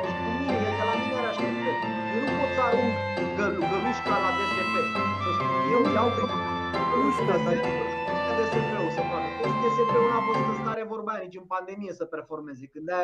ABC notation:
X:1
M:4/4
L:1/16
Q:1/4=67
K:F
V:1 name="Recorder"
a2 g b a c' a b a6- a z | [K:C] g a b2 c' e' c' d' c'2 d'4 c'2 | b2 a6 g2 c'4- c' z |]
V:2 name="Violin"
d8 c8 | [K:C] e8 c4 A2 G2 | B4 d2 B2 c4 A2 G2 |]
V:3 name="Harpsichord"
z2 [CFc]4 [CFc]2 z2 [CFc]4 [CFc]2 | [K:C] z2 [CGe]4 [CGe]2 z2 [CGe]4 [CGe]2 | z2 [B,Ff]4 [B,Ff]2 z2 [CGc]4 [CGc]2 |]
V:4 name="Harpsichord" clef=bass
F,,2 G,,2 A,,2 B,,2 A,,2 F,,2 G,,2 F,,2 | [K:C] E,,2 F,,2 A,,2 G,,2 C,2 G,,2 F,,2 E,,2 | D,,2 E,,2 F,,2 D,,2 E,,2 D,,2 C,,2 D,,2 |]
V:5 name="Cello" clef=bass
F,,2 G,,2 A,,2 B,,2 A,,2 F,,2 G,,2 F,,2 | [K:C] E,,2 F,,2 A,,2 G,,2 C,2 G,,2 F,,2 E,,2 | D,,2 E,,2 F,,2 D,,2 E,,2 D,,2 C,,2 D,,2 |]